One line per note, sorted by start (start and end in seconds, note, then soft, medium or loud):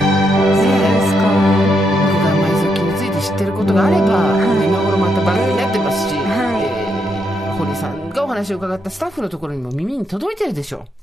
0.00 1.35 G2 soft
0.00 1.39 G2 soft
0.00 3.31 G2 soft
0.00 0.69 D3 soft
0.00 1.65 D3 soft
0.00 0.88 D4 soft
0.00 1.13 D4 soft
0.00 3.32 D4 medium
0.00 0.88 G4 soft
0.00 0.63 B4 soft
0.00 3.31 B4 medium
0.00 0.13 D5 soft
0.00 0.38 G5 soft
0.00 0.39 G5 medium
0.15 2.18 D5 soft
0.38 0.84 G4 soft
0.38 0.84 B4 soft
0.38 1.39 E5 medium
0.38 2.46 G5 soft
0.64 2.74 B4 soft
0.88 1.70 D4 soft
0.88 1.91 G4 soft
1.15 3.32 D4 soft
1.38 3.56 G2 soft
1.38 3.59 G2 soft
1.38 3.00 D5 medium
1.66 3.66 D3 soft
1.92 2.80 D3 soft
1.92 3.03 G4 soft
2.19 6.09 D5 soft
2.46 2.99 G4 soft
2.46 3.00 B4 soft
2.46 6.37 G5 soft
2.75 3.88 B4 soft
3.03 3.60 D4 soft
3.03 6.94 G4 soft
3.33 3.73 D4 soft
3.60 7.71 G2 soft
3.60 7.72 G2 soft
3.60 7.72 E4 soft
3.60 7.73 B4 soft
3.60 7.73 G5 soft
3.67 7.78 G3 soft
3.67 7.79 G3 soft
3.74 7.85 D4 soft
3.74 7.86 D4 soft
3.81 7.92 E4 soft
3.81 7.93 E4 soft
3.88 7.99 B4 soft
3.88 8.00 B4 soft
3.95 8.06 E5 soft
3.95 8.07 E5 soft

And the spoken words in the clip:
そうですか。徳川埋蔵金について知ってることがあれば、はいもう今頃また番組になってますし、えはいえー堀さんがお話を伺ったスタッフのところにも耳に届いてるでしょ